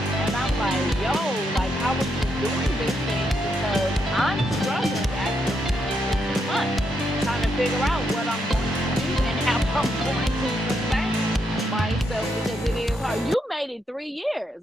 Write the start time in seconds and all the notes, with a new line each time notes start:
Already playing: G1 G2 D3 G4 G5
0.02 G3 C4 D4, crash
0.13 E5
0.18 E4
0.24 D3 G3 C4 D4, crash
0.28 snare
0.46 G1 G3 C4 D4 D5, kick, crash
0.50 G2 D3 D4
0.67 D3 G3 C4 C5, crash
0.71 C4 D4
0.89 B3 C4 D4 B4, kick, crash
0.93 G1 G3
1.13 G2 D3 G3 C4 D4, snare, crash
1.34 G3 C4 D4, crash
1.55 F1 F2 C3 F3 A3 C4 C5, kick, crash
1.76 F3 A3 C4, crash
1.99 C3 F3 A3 C4, snare, crash
2.20 F1 F2 C3 F3 A3 C4 C5, kick, crash
2.42 C3 F3 A3 C4, crash
2.64 C2 F3 A3 C4 D4 D5, kick, crash
2.85 F2 C3 F3 A3 C4, snare, crash
3.07 F3 A3 C4 E4 E5, crash
3.28 G2 D3 G3 C4 D4 F4 F5, kick, crash
3.32 G1
3.50 G3 C4 D4, crash
3.71 D3 G3 C4 D4 G4 G5, crash
3.76 snare
3.93 G1 G2 D3 G3 C4 D4, kick, crash
4.06 E4 E5
4.15 D3 G3 C4 D4 D5, high tom
4.37 G1 G3 C4 D4 A4 A5, mid tom
4.51 snare
4.59 G2 D3 G3 C4 D4 G4 G5, snare
4.81 G3 C4 D4 G4 G5, snare
4.94 snare
5.02 C2 C3 G3 C4 D4, kick, crash
5.24 G3 C4 D4 F4 F5, crash
5.46 C3 G3 C4 D4 E4 E5, snare, crash
5.66 C2 C4 D4 F4 F5, kick, crash
5.70 C3 G3
5.89 C3 G3 C4 D4 G4 G5, crash
6.10 G2 G3 C4 D4 G4 G5, kick, crash
6.32 C3 G3 C4 D4, snare, crash
6.55 G3 C4 D4 F4 F5, crash
6.77 G1 G2 D3 G3 C4 D4 E4 E5, kick, crash
6.98 G3 C4 D4 D5, crash
7.20 D3 G3 C4 D4, snare, crash
7.41 G1 G2 D3 G3 C4 D4, kick, crash
7.63 D3 G3 C4 D4, crash
7.85 G1 G3 C4 D4, kick, crash
8.06 G2 D3 G3 C4 D4, crash
8.10 snare
8.28 G3 C4 D4, crash
8.50 F1 F3 A3 C4 F4 C5, kick, crash
8.72 A3 C4 F4, crash
8.94 F3 A3 C4 F4, snare, crash
9.15 F1 F3 A3 C4 F4 C5, kick, crash
9.37 F3 A3 C4 D4 F4 D5, crash
9.59 C2 A3 C4 E4 F4 E5, kick, crash
9.80 F3 A3 C4 F4, snare, crash
10.01 C4 F4 F5
10.05 A3, crash
10.13 D4 D5
10.23 A2 E3 A3 C4 C5, kick, crash
10.27 A1 E4
10.45 B3 C4 E4 B4, crash
10.50 A3
10.67 E3 A3 C4 E4, snare, crash
10.90 A1 A2 E3 A3 C4 E4 A4, kick, crash
11.10 E3 A3 C4 E4, crash
11.33 A1 A3 C4 E4, kick, crash
11.55 A2 E3 A3 C4 E4, snare
11.78 A3 C4 E4, mid tom
11.91 floor tom
12.01 A1, kick, crash
12.21 E3 A3 C4 E4, snare, open hi-hat
12.43 E3 A3 C4 E4, snare, open hi-hat
12.66 A1, kick, open hi-hat
12.88 A1, kick, open hi-hat
13.08 E3 A3 C4 E4, open hi-hat
13.31 E3